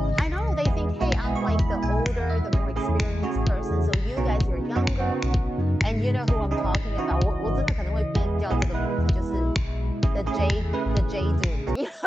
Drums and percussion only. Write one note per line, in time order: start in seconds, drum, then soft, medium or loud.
0.18 finger snap loud
0.18 kick loud
0.65 kick loud
1.12 finger snap loud
1.12 kick loud
1.59 kick loud
2.06 finger snap loud
2.06 kick loud
2.53 kick loud
3.00 finger snap loud
3.00 kick loud
3.47 kick loud
3.93 finger snap loud
3.93 kick loud
4.40 kick loud
4.87 finger snap loud
4.87 kick loud
5.22 finger snap medium
5.34 kick loud
5.81 finger snap loud
5.81 kick loud
6.28 kick loud
6.75 finger snap loud
6.75 kick loud
7.22 kick loud
7.68 finger snap loud
7.68 kick loud
8.15 kick loud
8.62 finger snap loud
8.62 kick loud
9.09 kick loud
9.56 finger snap loud
9.56 kick loud
10.03 kick loud
10.50 finger snap loud
10.50 kick loud
10.97 kick loud
11.44 finger snap loud
11.44 kick loud